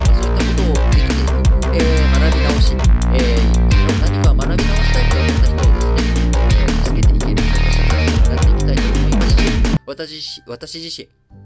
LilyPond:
<<
  \new Staff \with { instrumentName = "Distorted electric guitar" } { \time 4/4 \key ees \lydian \tempo 4 = 172 r4 <c' g' c''>16 r4 r16 <c' g' c''>16 r4 r16 | r4 <c' g' c''>4.~ <c' g' c''>16 <c' g' c''>16 r4 | r4 <c' g' c''>16 r4 r16 <c' g' c''>16 r4 r16 | r4 <ees' bes' ees''>4.~ <ees' bes' ees''>16 <ees' bes' ees''>16 r4 |
r4 <ees' bes' ees''>16 r4 r16 <ees' bes' ees''>16 r4 r16 | r4 <ees' bes' ees''>4.~ <ees' bes' ees''>16 <ees' bes' ees''>16 r4 | r4 <ees' bes' ees''>16 r4. <ees' bes' ees''>16 r4 | }
  \new Staff \with { instrumentName = "FM bass" } { \clef bass \time 4/4 \key ees \lydian r2 r8 c,4 r8 | r4 c,4. r4. | bes,,2~ bes,,8 g,4. | r4 ees,,4. r4. |
r2 r8 ees,,4 r8 | r4 ees,,4. r4. | r1 | }
  \new Staff \with { instrumentName = "Wobble bass" } { \clef bass \time 4/4 \key ees \lydian bes,,2~ bes,,8 r4 c,8 | c,4 r4. c,4. | r1 | ees,,4 r4. ees,4. |
bes,,2~ bes,,8 r4 ees,,8 | ees,,4 r4. ees,4. | g,,2~ g,,8 ees,,4 ees,,8 | }
  \new DrumStaff \with { instrumentName = "Drums" } \drummode { \time 4/4 <hh bd>8 hh8 <hh sn>8 <hh sn>8 hh8 <hh bd>8 <hh sn>8 hh8 | <hh bd>8 hh8 <hh sn>8 hh8 hh8 hh8 <hh sn>16 bd16 hh8 | <hh bd>8 hh8 <hh sn>8 <hh sn>8 hh8 <hh bd>8 <hh sn>16 bd16 hh8 | <hh bd>8 hh8 <hh sn>8 hh8 hh8 hh8 <hh sn>16 bd16 hh8 |
<hh bd>8 hh8 <hh sn>8 <hh sn>8 hh8 <hh bd>8 <hh sn>8 hh8 | <hh bd>8 hh8 <hh sn>8 hh8 hh8 hh8 <hh sn>16 bd16 hh8 | <hh bd>8 hh8 <hh sn>8 <hh sn>8 <hh tommh>16 sn16 <hh bd>16 sn16 <hh sn>16 bd16 <hh sn>16 toml16 | }
>>